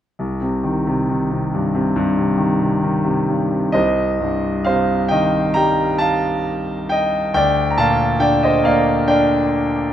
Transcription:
0.19 3.70 C2 soft
0.41 0.85 C3 soft
0.64 1.08 D#3 soft
0.87 1.30 C3 soft
1.09 2.36 D#3 soft
1.31 1.73 C3 soft
1.54 1.94 G2 soft
1.74 2.16 C3 soft
1.96 3.27 G2 medium
2.17 2.59 C3 soft
2.38 2.81 D#3 soft
2.61 3.03 C3 soft
2.82 3.72 D#3 soft
3.04 3.49 C3 soft
3.28 3.73 G2 soft
3.51 3.74 C3 soft
3.72 7.30 C2 soft
3.72 4.63 C5 soft
3.72 4.69 D#5 medium
4.20 5.96 G2 soft
4.64 6.42 C3 soft
4.64 5.08 C5 soft
4.64 5.07 F5 medium
5.08 6.86 D#3 soft
5.08 5.53 D#5 medium
5.08 5.51 G5 medium
5.54 7.30 G3 soft
5.54 5.97 G5 medium
5.54 5.96 A#5 medium
5.98 6.86 F5 medium
5.98 6.85 A5 medium
6.89 7.32 D#5 medium
6.89 7.31 G5 medium
7.34 9.93 D2 medium
7.34 7.69 D5 medium
7.34 7.68 G5 medium
7.71 7.77 A#5 medium
7.78 9.47 A#2 soft
7.78 8.18 F5 medium
7.78 8.22 A5 medium
8.20 9.90 D3 soft
8.20 8.41 D5 medium
8.20 8.40 G5 medium
8.43 8.64 C5 soft
8.43 8.65 D#5 medium
8.63 9.93 A#3 soft
8.63 9.06 D5 medium
8.63 9.09 F5 medium
9.07 9.93 D4 soft
9.07 9.93 D5 soft
9.07 9.93 G5 medium

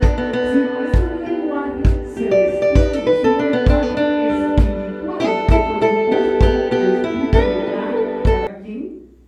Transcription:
0.02 0.58 E2 medium
0.02 0.18 D4 loud
0.02 kick medium
0.18 0.32 B3 medium
0.33 0.94 B3 loud
0.94 1.49 E2 medium
0.94 kick medium
1.26 2.16 G4 soft
1.85 2.40 E2 medium
1.85 kick medium
2.17 2.48 G4 soft
2.31 2.46 D5 medium
2.48 2.93 G4 soft
2.62 2.75 D5 medium
2.75 3.31 E2 medium
2.75 2.91 B4 loud
2.75 kick medium
2.93 3.08 A4 medium
3.07 3.22 B4 loud
3.24 3.38 A4 loud
3.39 3.53 D4 medium
3.53 3.68 B3 loud
3.66 4.22 E2 medium
3.66 3.82 D4 medium
3.66 kick medium
3.82 3.96 B3 loud
3.97 4.58 D4 loud
4.29 7.34 G3 soft
4.58 5.13 E2 medium
4.58 kick medium
5.20 5.24 E4 medium
5.20 5.50 A4 loud
5.48 6.04 E2 medium
5.48 5.55 E4 medium
5.48 5.81 A4 loud
5.48 kick medium
5.81 5.86 E4 medium
5.81 6.12 A4 loud
6.11 6.40 B3 medium
6.11 6.41 G4 medium
6.41 6.96 E2 medium
6.41 6.70 B3 medium
6.41 6.71 G4 loud
6.41 kick medium
6.71 7.02 B3 medium
6.71 7.02 G4 loud
7.04 7.33 E4 loud
7.33 7.88 E2 medium
7.33 8.47 G3 soft
7.33 8.47 B3 soft
7.33 7.66 D4 soft
7.33 7.99 B4 loud
7.33 kick medium
7.67 7.97 D4 soft
7.97 8.47 D4 soft
7.97 8.25 A4 loud
8.25 8.47 E2 medium
8.25 8.47 A4 medium
8.25 kick medium

